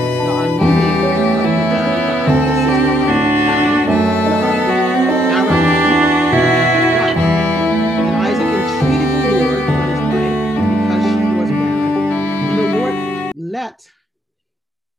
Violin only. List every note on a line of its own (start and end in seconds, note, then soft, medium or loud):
0.00 0.61 B4 medium
0.62 1.46 G4 medium
1.44 2.30 E4 medium
2.28 2.70 A4 medium
2.69 3.12 G4 medium
3.10 3.89 F#4 medium
3.90 4.71 A4 medium
4.69 5.11 F#4 medium
5.09 5.53 A4 medium
5.51 5.92 G4 medium
5.91 7.17 F#4 medium
7.17 7.99 E4 medium
7.97 8.41 C#4 soft
8.39 8.82 A4 medium
8.80 9.69 G4 medium
9.68 10.13 D4 soft
10.11 10.58 F#4 soft
10.57 11.40 D4 soft
11.49 12.12 D4 soft
12.11 12.74 E4 soft
12.73 13.32 F#4 soft